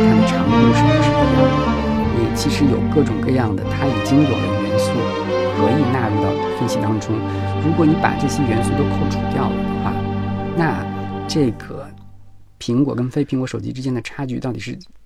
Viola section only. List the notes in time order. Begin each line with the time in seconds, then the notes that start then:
Already playing: A3
0.21 C4
0.47 A#3
0.73 D4
0.88 D#4
0.98 D4
1.24 C4
1.65 A#3
1.78 A3
2.05 G3
3.64 D#3 C4
3.91 G3 D#4
4.18 D#3 C4
4.45 G3 D#4
4.71 D#3 C4
4.98 G3 D#4
5.26 F#3 C4
5.53 A3 D4
5.82 F#3 C4
6.10 A3 D4
6.40 F#3 C4
6.71 A3 D4
7.02 G3 A#3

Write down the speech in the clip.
它的长度是不是一样的？你其实有各种各样的它已经有的元素可以纳入到分析当中。如果你把这些元素都扣除掉了的话，那这个苹果跟非苹果手机之间的差距到底是